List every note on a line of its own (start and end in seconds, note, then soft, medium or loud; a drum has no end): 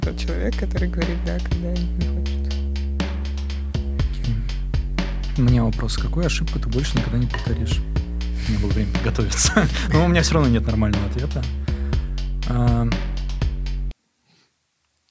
0.03 0.74 A#1 loud
0.03 kick loud
0.03 closed hi-hat medium
0.28 closed hi-hat medium
0.52 closed hi-hat medium
0.77 1.49 A#1 loud
0.77 kick medium
0.77 closed hi-hat medium
1.02 snare loud
1.02 closed hi-hat medium
1.27 closed hi-hat medium
1.39 closed hi-hat medium
1.51 1.99 A#1 loud
1.51 kick loud
1.51 closed hi-hat medium
1.76 closed hi-hat medium
2.01 3.71 C#2 loud
2.01 closed hi-hat medium
2.26 closed hi-hat medium
2.51 closed hi-hat medium
2.76 closed hi-hat medium
3.00 snare loud
3.00 closed hi-hat medium
3.25 closed hi-hat medium
3.38 closed hi-hat medium
3.50 closed hi-hat medium
3.74 3.99 C#2 loud
3.74 kick medium
3.74 closed hi-hat medium
3.99 4.71 F#1 loud
3.99 kick loud
3.99 closed hi-hat medium
4.24 closed hi-hat medium
4.49 closed hi-hat medium
4.74 5.45 F#1 loud
4.74 kick medium
4.74 closed hi-hat medium
4.98 snare loud
4.98 closed hi-hat medium
5.23 closed hi-hat medium
5.36 closed hi-hat medium
5.48 5.96 F#1 loud
5.48 kick loud
5.48 closed hi-hat medium
5.73 closed hi-hat medium
5.98 7.43 G#1 loud
5.98 closed hi-hat medium
6.23 closed hi-hat medium
6.48 closed hi-hat medium
6.72 closed hi-hat medium
6.79 closed hi-hat medium
6.85 closed hi-hat medium
6.91 closed hi-hat medium
6.97 snare loud
6.97 closed hi-hat medium
7.22 closed hi-hat soft
7.30 cross-stick loud
7.30 closed hi-hat medium
7.38 closed hi-hat medium
7.46 7.70 D#2 loud
7.46 kick loud
7.46 closed hi-hat medium
7.71 7.95 G#1 loud
7.71 kick medium
7.71 closed hi-hat medium
7.96 8.68 A#1 loud
7.96 kick loud
7.96 closed hi-hat medium
8.21 closed hi-hat medium
8.46 closed hi-hat medium
8.71 9.42 A#1 loud
8.71 kick medium
8.71 closed hi-hat medium
8.95 snare loud
8.95 closed hi-hat medium
9.20 closed hi-hat medium
9.33 closed hi-hat medium
9.45 9.93 A#1 loud
9.45 kick loud
9.45 closed hi-hat medium
9.69 closed hi-hat medium
9.94 11.64 C#2 loud
9.94 closed hi-hat medium
10.19 closed hi-hat medium
10.44 closed hi-hat medium
10.69 closed hi-hat medium
10.93 snare loud
10.93 closed hi-hat medium
11.19 closed hi-hat medium
11.31 closed hi-hat medium
11.43 closed hi-hat medium
11.68 11.92 C#2 loud
11.68 kick medium
11.68 closed hi-hat medium
11.93 12.64 F#1 loud
11.93 kick loud
11.93 closed hi-hat medium
12.18 closed hi-hat medium
12.43 closed hi-hat medium
12.67 13.39 F#1 loud
12.67 kick medium
12.67 closed hi-hat medium
12.92 snare loud
12.92 closed hi-hat medium
13.17 closed hi-hat medium
13.29 closed hi-hat medium
13.42 13.89 F#1 loud
13.42 kick loud
13.42 closed hi-hat medium
13.66 closed hi-hat medium